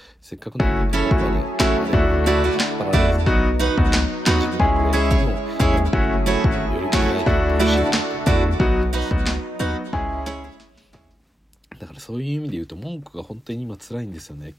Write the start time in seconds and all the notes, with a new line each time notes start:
0.60 F#1 F#3 A3 C#4 E4 F#4 G#4 A4, kick
0.93 C#4 E4 A4 C#5
1.11 G#1 A3 C#4 E4 F#4, kick
1.59 A1 A3 C#4 E4 F#4 A4 C#5, snare, clap
1.93 D2 D3 A3 D4 E4 F#4, kick
2.26 A3 D4 E4 F#4 D5
2.44 A3 E4 F#4 D5
2.59 snare, clap
2.93 E2 A3 D4 E4 F#4 D5, kick
3.26 B1 F#3 B3 D#4 F#4, kick
3.59 D#4 F#4 B4 D#5
3.77 C#2 F#3 B3 D#4 F#4, kick
3.93 snare, clap
4.26 D#2 F#3 B3 D#4 F#4 B4 D#5, snare, clap
4.60 C#2 G#3 C#4 E4 G#4, kick
4.93 G#3 C#4 E4 G#4 C#5
5.10 C#4 E4 G#4 C#5, kick
5.59 D#2 G#3 C#4 E4 G#4 C#5, kick
5.77 muted steel-string acoustic guitar stroke
5.93 F#1 F#3 A3 C#4 E4 F#4 G#4 A4, kick
6.26 A3 E4 F#4 C#5
6.44 G#1 A3 C#4 E4 F#4, kick
6.93 A1 A3 C#4 E4 F#4 C#5, snare, clap
7.26 D2 D3 A3 D4 E4 F#4, kick
7.59 A3 D4 E4 F#4 D5
7.77 A3 E4 F#4 D5
7.93 snare, clap
8.26 E2 A3 D4 E4 F#4 D5, kick
8.59 B1 F#3 B3 D#4 F#4, kick
8.93 D#4 F#4 B4 D#5
9.11 C#2 F#3 B3 D#4 F#4, kick
9.26 snare, clap
9.59 D#2 F#3 B3 D#4 F#4 B4 D#5
9.93 C#2 G#3 C#4 E4 G#4, kick
10.26 G#3 C#4 E4 G#4 C#5, snare
10.44 C#4 E4 G#4 C#5
10.60 snare
10.77 snare
10.93 D#2 G#3 C#4 E4 G#4 C#5, snare
11.11 muted steel-string acoustic guitar stroke, snare